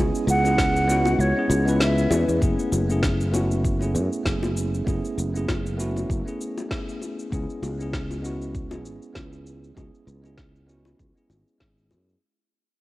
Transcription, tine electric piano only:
Already playing: G#3 B3 C#4
0.00 E4 G#4
0.43 G#3 B3 C#4 E4
0.47 G#4
0.87 G#3 B3 C#4 E4 F#4
1.35 G#3 B3 C#4 E4 G#4
1.65 G#3 B3 C#4 E4 B4
2.10 G#3 B3 C#4 E4 B4
2.40 A3 B3 C#4 E4 G#4
2.88 A3 B3 C#4 E4 G#4
3.32 A3 B3 C#4 E4 F#4
3.79 A3 B3 C#4 E4 G#4
4.23 A3 B3 C#4 E4
4.28 G#4
4.85 A3 B3 C#4 E4
4.89 G#4
5.34 A3 B3 C#4 E4 G#4
5.77 A3 B3 C#4 E4 F#4
6.25 A3 B3 C#4 E4 G#4
6.69 A3 B3 C#4 E4
6.73 G#4
7.31 G#3 B3 C#4 E4 G#4
7.78 G#3 B3 C#4 E4 G#4
8.22 G#3 B3 C#4 E4 F#4
8.69 G#3 B3 C#4 E4 G#4
9.13 G#3 B3 C#4 E4
9.17 G#4
9.75 G#3 B3 C#4 E4
9.79 G#4
10.22 G#3 B3 C#4 E4 G#4
10.66 G#3 B3 C#4 E4 F#4
11.14 G#3 B3 C#4 E4 G#4
11.58 G#3 B3 C#4 E4
11.62 G#4

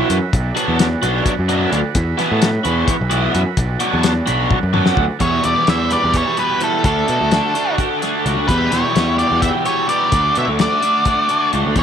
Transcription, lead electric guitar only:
5.21 C#5
5.45 D5
5.69 E5
5.93 D5
6.17 C#5
6.39 B4
6.64 A4
6.85 A4
8.48 B4
8.72 C#5
9.18 D5
9.42 E5
9.66 C#5
9.89 D5
10.39 E5
10.61 D5
11.79 C#5

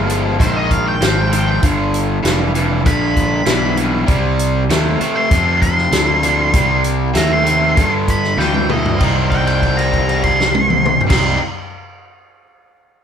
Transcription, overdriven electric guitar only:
0.07 G#2 F3
0.39 G#2 D#3
1.01 G#2 F3
1.32 G#2 F3
1.63 G2 D3
2.23 G2 E3
2.55 G2 E3
2.86 G2 D3
3.46 G2 E3
3.76 G2 E3
4.06 C3 G3
4.70 C3 A3
5.00 C3 A3
5.31 F2 C3
5.91 F2 D3
6.23 F2 D3
6.54 C3 G3
7.14 C3 A3
7.44 C3 A3
7.75 G2 D3
8.38 G2 E3
8.69 G2 E3
8.97 C3 G3 C4
9.01 D#4
11.07 C3 G3 C4
11.11 D#4

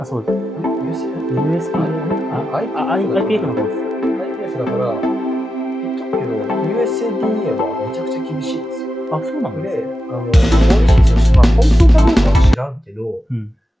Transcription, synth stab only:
0.27 G3 C4 E4 A4
0.64 G3 C4 E4 A4
1.37 G3 C4 E4 A4
1.74 G3 C4 E4 A4
2.10 G3 C4 E4 A4
3.20 G3 C4 E4 A4
3.57 G3 C4 E4 A4
4.03 G3 C4 E4 A4
4.67 G3 C4 E4 A4
5.03 G3 C4 E4 A4
6.13 G3 C4 E4 A4
6.50 G3 C4 E4 A4
7.23 G3 C4 E4 A4
7.59 G3 C4 E4 A4
10.52 G3 C4 E4 A4
10.88 G3 C4 E4 A4
11.98 G3 C4 E4 A4
12.35 G3 C4 E4 A4

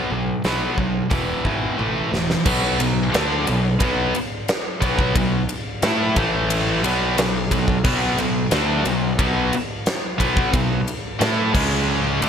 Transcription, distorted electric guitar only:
0.11 B2 F#3
0.45 B2 F#3 B3
0.77 B2 F#3
1.10 E2 B2 E3
1.44 E2 B2 E3
1.78 A2 E3 A3
2.11 A2 E3
2.45 B2 F#3 B3
2.79 B2 F#3
3.12 D3 A3 D4
3.46 B2 F#3
3.80 B2 F#3 B3
4.81 B2 F#3 B3
5.16 B2 F#3
5.83 A3 E4 A4
6.17 A2 E3 A3
6.84 B2 F#3 B3
7.18 B2 F#3
7.52 B2 F#3
7.84 B2 F#3 B3
8.19 B2 F#3
8.52 D3 A3 D4
8.85 B2 F#3
9.19 B2 F#3 B3
10.18 B2 F#3 B3
10.53 B2 F#3
11.19 A3 E4 A4
11.53 C#3 G#3 C#4
12.21 D3 A3 D4

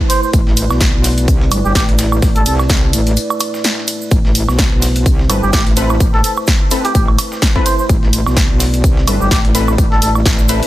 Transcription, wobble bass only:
0.34 A1
0.71 B1
0.94 B1
1.28 C2
1.52 G1
1.65 G1
1.75 A1
2.22 A1
2.46 C2
2.93 A1
4.11 A1
4.48 B1
4.72 B1
5.06 C2
5.29 G1
5.43 G1
5.53 A1
6.00 A1
6.95 A1
7.89 A1
8.27 B1
8.50 B1
8.84 C2
9.08 G1
9.21 G1
9.31 A1
9.78 A1
10.02 A1
10.26 A1

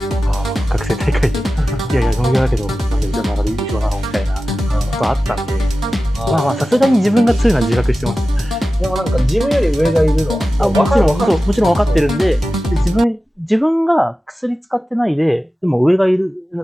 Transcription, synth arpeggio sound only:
0.00 G3
0.11 G3
0.22 D4
0.45 A#3
0.56 G3
0.90 G3
1.00 G3
1.12 D4
1.34 A#3
1.45 G3
1.79 G3
1.90 G3
2.02 D4
2.24 A#3
2.35 G3
2.69 G3
2.80 G3
2.91 D4
3.14 A#3
3.24 G3
3.58 G3
3.69 G3
3.81 D4
4.03 A#3
4.14 G3
4.48 G3
4.59 G3
4.70 D4
4.93 A#3
5.04 G3
5.38 G3
5.48 G3
5.60 D4
5.82 A#3
5.93 G3
6.27 G3
6.38 G3
6.50 D4
6.72 G#3
6.83 G3
7.17 G3
7.27 G3
7.39 D4
7.61 A#3
7.72 G3
8.06 G3
8.17 G3
8.28 D4
8.51 A#3
8.62 G3
8.96 G3
9.06 G3
9.18 D4
9.40 A#3
9.51 G3
9.85 G3
9.96 G3
10.08 D4
10.30 A#3
10.41 G3
10.75 G3
10.85 G3
10.97 D4
11.20 A#3
11.30 G3
11.64 G3
11.75 G3
11.87 D4
12.09 A#3
12.20 G3
12.54 G3
12.64 G3
12.76 D4
12.99 A#3

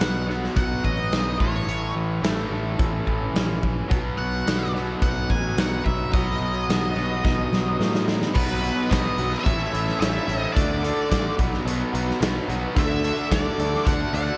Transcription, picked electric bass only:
0.00 B1
0.56 B1
0.84 A1
1.11 B1
1.40 A1
1.67 A1
1.95 A1
2.23 A1
2.51 A1
2.79 A1
3.07 A1
3.33 A#1
3.90 B1
4.18 B1
4.46 B1
5.02 B1
5.30 A1
5.56 B1
5.85 B1
6.13 B1
6.40 B1
6.68 B1
6.96 B1
7.24 B1
7.51 B1
7.80 A2
8.36 B1
8.92 B1
9.18 B1
9.46 A1
9.73 A1
10.01 A1
10.28 A1
10.56 D2
11.12 A1
11.39 B1
11.65 B1
11.94 B1
12.21 B1
12.48 B1
12.77 D2
13.31 D2
13.58 D2
13.86 D2
14.13 D2

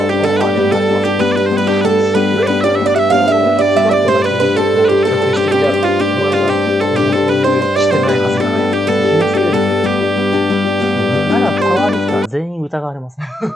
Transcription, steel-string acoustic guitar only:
0.09 D4 G4 C5
0.24 G3 B3 D4 G4
0.41 B3 D4 G4
0.56 G3 B3 D4 G4
0.72 G3 B3 D4 G4
0.88 G3 B3 D4 G4
1.03 B3 D4 G4
1.19 G3 B3 D4 G4
1.36 B3 D4 G4
1.50 G3 B3 D4 G4
1.67 G3 B3 D4 G4
1.83 G3 B3 D4 G4
1.99 B3 D4 G4
2.14 G3 B3 D4 G4
2.32 B3 D4 G4
2.47 G3 B3 D4 G4
2.64 G3 B3 D4 G4
2.79 G3 B3 D4 G4
2.95 B3 D4 G4
3.11 G3 B3 D4 G4
3.27 B3 D4 G4
3.44 G3 B3 D4 G4
3.59 G3 B3 D4 G4
3.76 G3 B3 D4 G4
3.92 B3 D4 G4
4.08 C4 D4 G4 C5
4.24 D4 G4 C5
4.41 C4 D4 G4 C5
4.57 C4 D4 G4 C5
4.73 C4 D4 G4 C5
4.90 D4 G4 C5
5.05 C4 D4 G4 C5
5.21 D4 G4 C5
5.36 C4 D4 G4 C5
5.51 C4 D4 G4 C5
5.69 C4 D4 G4 C5
5.85 D4 G4 C5
6.00 C4 D4 G4 C5
6.16 D4 G4 C5
6.33 C4 D4 G4 C5
6.47 C4 D4 G4 C5
6.66 C4 D4 G4 C5
6.81 D4 G4 C5
6.97 C4 D4 G4 C5
7.14 D4 G4 C5
7.29 C4 D4 G4 C5
7.45 C4 D4 G4 C5
7.61 C4 D4 G4 C5
7.75 D4 G4 C5
7.91 G3 B3 D4 G4
8.08 B3 D4 G4
8.24 G3 B3 D4 G4
8.40 G3 B3 D4 G4
8.56 G3 B3 D4 G4
8.72 B3 D4 G4
8.87 G3 B3 D4 G4
9.04 B3 D4 G4
9.20 G3 B3 D4 G4
9.35 G3 B3 D4 G4
9.52 G3 B3 D4 G4
9.67 B3 D4 G4
9.83 G3 B3 D4 G4
10.01 B3 D4 G4
10.16 G3 B3 D4 G4
10.32 G3 B3 D4 G4
10.50 G3 B3 D4 G4
10.65 B3 D4 G4
10.80 G3 B3 D4 G4
10.98 B3 D4 G4
11.12 G3 B3 D4 G4
11.29 G3 B3 D4 G4
11.45 G3 B3 D4 G4
11.60 B3 D4 G4
11.76 G3 B3 D4 G4
11.93 B3 D4 G4
12.09 G3 B3 D4 G4

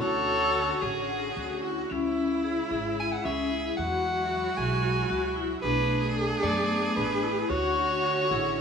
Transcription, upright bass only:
0.02 D2
0.82 A1
1.37 D2
1.91 C#2
2.71 G#1
3.25 C#2
3.78 E2
4.58 B1
5.10 C#2
5.63 B1
6.43 F#2
6.97 A1
7.50 D2
8.31 A1

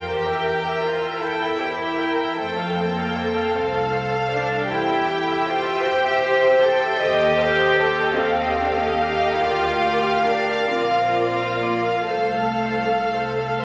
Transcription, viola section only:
Already playing: A#4
0.09 C5
0.28 E5
0.47 G5
0.66 E5
0.85 C5
1.04 E5
1.24 G5
1.43 E5
1.61 C5
1.81 E5
2.01 G5
2.20 E5
2.39 A4 C5
2.58 F5
2.78 C5
2.97 F5
3.16 C5
3.35 F5
3.55 C5
3.74 F5
3.93 C5
4.13 F5
4.32 C5
4.51 F5
4.71 C5
4.89 E5
5.09 G5
5.28 E5
5.47 C5
5.66 E5
5.85 G4 G5
6.04 E5
6.23 C5
6.42 E5
6.63 G5
6.82 E5
7.01 A4 C5
7.22 D#5
7.41 F5
7.61 D#5
7.80 C5
8.00 D#5
8.20 F5
8.40 D#5
8.58 C5
8.79 D#5
8.99 F5
9.20 D#5
9.41 A#4 D5
9.62 F5
9.83 D5
10.05 F5
10.26 D5
10.48 F5
10.70 D5
10.93 F5
11.14 D5
11.36 F5
11.59 D5
11.83 F5
12.08 A4 C5
12.34 F5
12.61 C5
12.87 F5
13.14 C5
13.40 F5

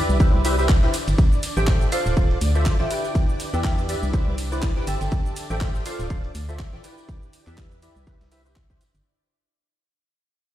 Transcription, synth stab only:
Already playing: E4 G4 B4 D5 E5
0.20 E4 G4 B4 C5 E5
0.45 E4 G4 B4 C5 E5
0.58 E4 G4 B4 C5 E5
0.83 E4 G4 B4 C5 E5
1.57 G4 A4 C5 E5 G5
1.92 F4 A4 C5 D5 F5
2.17 F4 A4 C5 D5 F5
2.55 F4 A4 C5 D5 E5
2.80 F4 A4 C5 D5 G5
2.91 E4 G4 B4 D5 G5
3.54 E4 G4 B4 D5 E5
3.89 E4 G4 B4 D5 E5
4.14 E4 G4 B4 C5 E5
4.52 E4 G4 B4 C5 D5
4.77 E4 G4 B4 C5 G5
4.87 G4 A4 C5 E5 A5
5.50 G4 A4 C5 E5 G5
5.86 F4 A4 C5 D5 F5
6.10 F4 A4 C5 D5 F5
6.49 F4 A4 C5 D5 E5
6.73 F4 A4 C5 D5 G5
6.84 E4 G4 B4 D5 G5
7.47 E4 G4 B4 D5 E5
7.82 E4 G4 B4 D5 E5
8.07 E4 G4 B4 C5 E5
8.32 E4 G4 B4 C5 E5
8.45 E4 G4 B4 C5 E5
8.70 E4 G4 B4 C5 E5

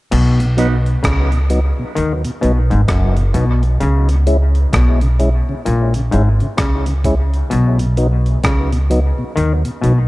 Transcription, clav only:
0.11 B2
1.03 C#3
1.95 D#3
2.41 B2
2.70 G#2
2.88 F#2
3.34 B2
3.80 C#3
4.73 B2
5.65 A#2
6.11 G#2
6.57 C#3
7.50 B2
8.44 C#3
9.36 D#3
9.81 B2

